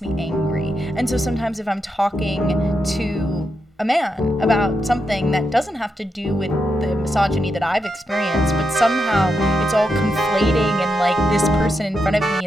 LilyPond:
<<
  \new Staff \with { instrumentName = "Bandoneon" } { \time 4/4 \key c \minor \tempo 4 = 116 << { r1 | r1 | r1 | r2. f''8 ees''8~ |
ees''8. g''8. f''8 ees''8. d''16 c''8 ees''8~ | ees''2~ ees''8 r8 ees''8 d''8 | } \\ { r1 | r1 | r1 | r2. r8 <g' c''>8~ |
<g' c''>8. <c'' ees''>4~ <c'' ees''>16 <g' c''>4. <aes' c''>8~ | <aes' c''>2~ <aes' c''>8 r4 <fis' a'>8 | } >> }
  \new Staff \with { instrumentName = "Grand piano" } { \clef bass \time 4/4 \key c \minor <c, c ees g c' g'>8 <g,, g, ees g c' g'>4. <c, c ees g c' g'>8 r4. | <c, c ees aes c' aes'>8 <c, c ees aes c' aes'>4. <c, c ees aes c' aes'>8 r4. | <d, d fis a fis'>8 <a,, a, d fis a fis'>4. <d, d fis a fis'>8 r4. | <g,, g, d g b g'>8 <d, d g b g'>4. <g,, g, d g b g'>8 r4. |
<c, c ees g c' g'>8 r4 <g,, g, ees g c' g'>8 <c, c ees g c' g'>8 r8 <g,, g, ees g c' g'>8 r8 | <c, c ees aes c' aes'>8 r4 <c, c ees aes c' aes'>8 <c, c ees aes c' aes'>8 r8 <c, c ees aes c' aes'>8 r8 | }
  \new Staff \with { instrumentName = "Double bass" } { \clef bass \time 4/4 \key c \minor c,8 g,,4. c,8 r4. | c,8 c,4. c,8 r4. | d,8 a,,4. d,8 r4. | g,,8 d,4. g,,8 r4. |
c,8 r4 g,,8 c,8 r8 g,,8 r8 | c,8 r4 c,8 c,8 r8 c,8 r8 | }
>>